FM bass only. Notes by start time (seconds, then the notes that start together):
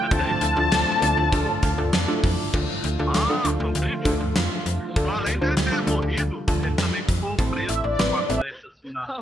0.11 D2
0.41 D2
0.56 D2
0.72 D2
1.02 D2
1.17 D2
1.32 D2
1.63 D2
1.78 D2
1.93 F2
2.24 F2
2.54 D2
2.84 D2
2.99 D2
3.14 D2
3.45 D2
3.60 D2
3.75 D2
4.05 D2
4.20 D2
4.36 F2
4.66 F2
4.96 D2
5.26 D2
5.42 D2
5.57 D2
5.87 D2
6.02 D2
6.17 D2
6.48 D2
6.63 D2
6.78 F2
7.09 F2
7.39 A1
7.69 A1
7.84 A1
7.99 A1
8.29 A1